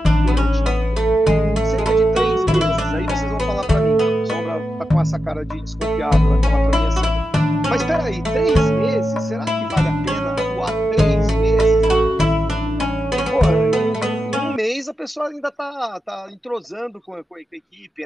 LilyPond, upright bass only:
\new Staff \with { instrumentName = "Upright bass" } { \clef bass \time 4/4 \tempo 4 = 99 a,,2 a,,2 | a,,2 a,2 | a,,2 a,,2 | a,,2 a,2 |
a,,2 a,,2 | a,,2 a,2 | }